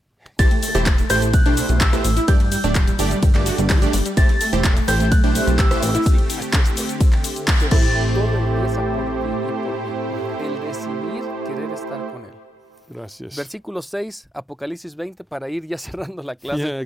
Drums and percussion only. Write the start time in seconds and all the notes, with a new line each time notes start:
0.39 kick, closed hi-hat, ride, shaker
0.51 closed hi-hat
0.63 open hi-hat, shaker
0.75 closed hi-hat, shaker
0.86 kick, clap, closed hi-hat, ride, shaker
0.98 closed hi-hat, shaker
1.10 cross-stick, open hi-hat, shaker
1.22 closed hi-hat, shaker
1.34 kick, closed hi-hat, ride, shaker
1.46 closed hi-hat
1.57 open hi-hat, shaker
1.69 closed hi-hat, shaker
1.81 kick, clap, closed hi-hat, ride, shaker
1.93 cross-stick, closed hi-hat, shaker
2.04 open hi-hat, shaker
2.17 closed hi-hat, shaker
2.28 kick, closed hi-hat, ride, shaker
2.40 closed hi-hat
2.52 open hi-hat, shaker
2.64 closed hi-hat, shaker
2.75 kick, clap, closed hi-hat, ride, shaker
2.88 closed hi-hat, shaker
2.99 open hi-hat, shaker
3.11 closed hi-hat, shaker
3.23 kick, closed hi-hat, ride, shaker
3.35 clap, closed hi-hat
3.46 open hi-hat, shaker
3.58 closed hi-hat, shaker
3.70 kick, clap, open hi-hat, ride, shaker
3.82 closed hi-hat, shaker
3.93 open hi-hat, shaker
4.06 closed hi-hat, shaker
4.17 kick, closed hi-hat, ride, shaker
4.29 closed hi-hat
4.41 open hi-hat, shaker
4.53 closed hi-hat, shaker
4.64 kick, clap, closed hi-hat, ride, shaker
4.77 closed hi-hat, shaker
4.88 cross-stick, open hi-hat, shaker
5.00 closed hi-hat, shaker
5.12 kick, closed hi-hat, ride, shaker
5.24 closed hi-hat
5.35 open hi-hat, shaker
5.48 closed hi-hat, shaker
5.59 kick, clap, closed hi-hat, ride, shaker
5.71 cross-stick, closed hi-hat, shaker
5.83 open hi-hat, shaker
5.95 closed hi-hat, shaker
6.06 kick, closed hi-hat, ride, shaker
6.18 closed hi-hat
6.30 open hi-hat, shaker
6.42 closed hi-hat, shaker
6.53 kick, clap, closed hi-hat, ride, shaker
6.66 closed hi-hat, shaker
6.77 open hi-hat, shaker
6.89 closed hi-hat, shaker
7.01 kick, closed hi-hat, ride, shaker
7.13 clap, closed hi-hat
7.24 open hi-hat, shaker
7.36 closed hi-hat, shaker
7.48 kick, clap, open hi-hat, ride, shaker
7.60 closed hi-hat, shaker
7.71 kick, crash